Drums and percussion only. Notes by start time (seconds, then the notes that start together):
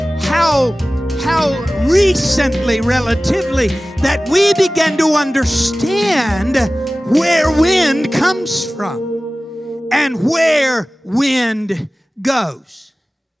0.21 snare, closed hi-hat
0.52 closed hi-hat
0.79 kick, closed hi-hat
1.10 closed hi-hat
1.37 snare, closed hi-hat
1.66 kick, closed hi-hat
1.95 kick, closed hi-hat
2.24 closed hi-hat
2.52 snare, closed hi-hat
2.83 closed hi-hat
3.10 kick, closed hi-hat
3.41 closed hi-hat
3.54 kick
3.68 snare, closed hi-hat
3.97 kick, closed hi-hat
4.26 closed hi-hat
4.55 closed hi-hat
4.84 snare, closed hi-hat
5.15 closed hi-hat
5.43 kick, closed hi-hat
5.73 closed hi-hat
5.86 closed hi-hat
6.01 snare, closed hi-hat
6.14 closed hi-hat
6.29 kick, closed hi-hat
6.58 kick, closed hi-hat
6.87 closed hi-hat
7.15 snare, closed hi-hat
7.44 kick, crash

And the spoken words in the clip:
how how recently relatively that we began to understand where wind comes from and where wind goes.